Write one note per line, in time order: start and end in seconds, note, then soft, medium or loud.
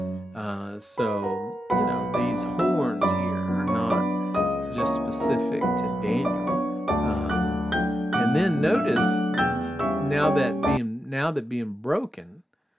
0.00 0.13 F#2 medium
0.00 1.47 C#5 medium
0.98 1.22 B4 medium
0.98 1.23 B5 medium
1.23 1.67 A#4 medium
1.23 1.68 F#5 medium
1.23 1.70 A#5 medium
1.70 2.15 B1 medium
1.70 2.12 B4 medium
1.70 2.12 F#5 medium
1.70 2.13 B5 loud
2.14 2.57 F#3 soft
2.14 2.57 B3 soft
2.14 2.57 D4 soft
2.14 2.57 D5 medium
2.14 2.57 B5 medium
2.14 2.59 D6 medium
2.59 3.00 F#3 soft
2.59 3.00 B3 soft
2.59 3.01 D4 medium
2.59 3.01 E5 medium
2.59 3.03 E6 loud
3.01 3.46 F#2 medium
3.01 3.65 D5 medium
3.01 3.65 B5 medium
3.01 3.68 D6 loud
3.48 3.88 F#3 soft
3.48 3.89 B3 soft
3.48 3.89 D4 soft
3.68 3.90 C#5 medium
3.68 3.91 C#6 medium
3.90 4.33 F#3 soft
3.90 4.33 B3 soft
3.90 4.33 D4 medium
3.90 4.33 D5 medium
3.90 4.33 B5 medium
3.90 4.36 D6 medium
4.35 4.79 C#2 medium
4.35 4.77 D#5 medium
4.35 4.79 D#6 loud
4.78 5.20 E3 soft
4.78 5.20 A#3 soft
4.78 5.20 C#4 medium
4.78 5.20 C#5 medium
4.78 5.19 A#5 medium
4.78 5.23 C#6 medium
5.20 5.60 E3 medium
5.20 5.60 A#3 medium
5.20 5.61 C#4 medium
5.20 5.61 A#4 medium
5.20 5.61 E5 medium
5.20 5.63 A#5 medium
5.61 6.05 B1 medium
5.61 6.02 B4 medium
5.61 6.02 F#5 medium
5.61 6.05 B5 medium
6.06 6.45 F#3 soft
6.06 6.46 B3 soft
6.06 6.46 D4 soft
6.25 6.47 D5 medium
6.25 6.48 D6 medium
6.47 6.87 F#3 soft
6.47 6.87 B3 medium
6.47 6.88 D4 medium
6.47 6.88 C#5 medium
6.47 6.90 C#6 medium
6.88 7.31 D2 medium
6.88 7.28 D5 medium
6.88 7.28 A5 medium
6.88 7.29 D6 loud
7.30 7.71 F#3 soft
7.30 7.71 A3 soft
7.30 7.71 D4 medium
7.30 7.71 F#5 medium
7.30 7.71 D6 medium
7.30 7.74 F#6 medium
7.72 8.11 F#3 medium
7.72 8.11 A3 medium
7.72 8.12 D4 medium
7.72 8.12 G5 medium
7.72 8.14 G6 loud
8.13 8.55 A2 medium
8.13 8.73 F#5 medium
8.13 8.73 D6 medium
8.13 8.77 F#6 loud
8.55 8.95 F#3 soft
8.55 8.95 A3 soft
8.55 8.96 D4 soft
8.74 8.97 E5 medium
8.74 8.98 E6 medium
8.96 9.37 F#3 medium
8.96 9.37 A3 medium
8.96 9.37 D4 medium
8.96 9.31 F#5 medium
8.96 9.31 D6 medium
8.96 9.33 F#6 loud
9.34 9.81 G6 loud
9.34 9.41 A6 medium
9.39 9.81 E2 medium
9.39 9.78 G5 medium
9.39 9.78 E6 medium
9.79 10.21 G3 medium
9.79 10.21 C#4 medium
9.79 10.21 E5 medium
9.79 10.21 C#6 medium
9.79 10.23 E6 medium
10.22 10.62 G3 medium
10.22 10.63 C#4 medium
10.22 10.63 C#5 medium
10.22 10.63 G5 medium
10.22 10.65 C#6 loud
10.63 10.77 D2 medium
10.63 10.77 D5 medium
10.63 10.77 A5 medium
10.63 10.77 D6 loud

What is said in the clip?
Uh, so, you know, these horns here are not just specific to Daniel. Um, and then notice now that being now that being broken,